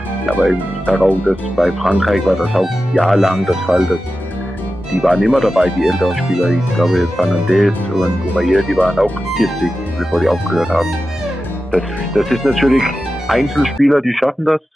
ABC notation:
X:1
M:4/4
L:1/16
Q:"Swing" 1/4=226
K:Cphr
V:1 name="Accordion"
g2 a2 g2 f2 =e6- e z | [K:Am] z16 | z16 | z16 |
z16 | z16 | z16 | z16 |
z16 | [K:Fm] z16 | z16 | z16 |
z16 |]
V:2 name="Violin"
z16 | [K:Am] z4 A2 ^F2 G2 A2 B2 c2 | (3B2 d2 ^f2 a2 g2 f2 A2 c2 e2 | ^f2 g2 b2 g2 f4 z4 |
z8 e2 G2 _B2 d2 | e2 f2 g2 a2 (3g2 a2 g2 f2 e2 | d2 B2 ^c2 _B2 =B2 =c2 d2 B2 | c2 E2 G2 B2 c2 A2 B2 A2 |
_B6 z4 c'2 _b2 g2 | [K:Fm] a2 c2 e2 g2 (3a2 b2 a2 g2 a2 | =a2 b2 g2 e4 z6 | z2 A2 B2 c2 d2 f2 a2 c'2 |
=b2 =a2 g2 _g2 f2 g2 =g2 z2 |]
V:3 name="Steel-string acoustic guitar"
[C,G,B,=EG]2 [B,EG]2 [C,G,B,EG]2 z2 [C,G,B,EG]2 z2 [C,G,B,EG]2 z2 | [K:Am] [E,G,CEA]2 z2 [E,G,CEA]2 z2 [E,G,CEA]2 z2 [E,G,CEA]2 [CEA]2 | [D,A,C^FA]2 z2 [D,A,CFA]2 z2 [D,A,CFA]2 z2 [D,A,CFA]2 [CFA]2 | [D,^F,B,DG]2 z2 [D,F,B,DG]2 z2 [D,F,B,DG]2 z2 [D,F,B,DG]2 [B,DG]2 |
[C,G,_B,EG]2 z2 [C,G,B,EG]2 z2 [C,G,B,EG]2 z2 [C,G,B,EG]2 [B,EG]2 | [F,CEA]2 z2 [F,CEA]2 z2 [F,CEA]2 z2 [F,CEA]2 [CEA]2 | [B,,F,A,DA]2 z2 [B,,F,A,DA]2 z2 [E,B,D^G]2 z2 [E,B,DG]2 [B,DG]2 | [E,G,CEA]2 z2 [E,G,CEA]2 z2 [E,G,CEA]2 z2 [E,G,CEA]2 [CEA]2 |
[C,G,_B,EG]2 z2 [C,G,B,EG]2 z2 [C,G,B,EG]2 z2 [C,G,B,EG]2 [B,EG]2 | [K:Fm] [F,CEA]2 [CEA]2 [F,CEA]2 z2 [F,CEA]2 z2 [F,CEA]2 z2 | [F,CE=A]2 [CEA]2 [F,CEA]2 z2 [F,CEA]2 z2 [F,CEA]2 z2 | [F,A,DFB]2 [DFB]2 [F,A,DFB]2 z2 [F,A,DFB]2 z2 [F,A,DFB]2 z2 |
[=D,F,=B,=DG]2 [B,DG]2 [D,F,B,DG]2 z2 [D,F,B,DG]2 z2 [D,F,B,DG]2 z2 |]
V:4 name="FM bass" clef=bass
C,,4 B,,,4 G,,,4 A,,,4 | [K:Am] A,,,4 B,,,4 C,,4 E,,4 | D,,4 A,,2 A,,2 B,,4 A,,4 | G,,4 ^F,,4 E,,2 E,,2 D,,4 |
C,,4 _B,,,4 G,,,4 E,,,4 | F,,,2 F,,,2 C,,4 F,,4 C,2 C,2 | B,,4 A,,4 E,,2 E,,2 ^G,,4 | A,,4 G,,4 E,,4 D,,4 |
C,,4 ^G,,,4 _B,,,4 =G,,,4 | [K:Fm] C,,4 E,,4 F,,4 G,,4 | F,,4 E,,4 D,,4 C,,4 | B,,,4 A,,,4 F,,,4 B,,,4 |
G,,,2 G,,,2 =B,,,4 C,,4 =D,,4 |]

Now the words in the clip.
Aber ich sage auch, dass bei Frankreich war das auch jahrelang das Fall, dass die waren immer dabei, die älteren Spieler. Ich glaube, Fernandez und Umayer, die waren auch 40, bevor die aufgehört haben. Das, das ist natürlich Einzelspieler, die schaffen das.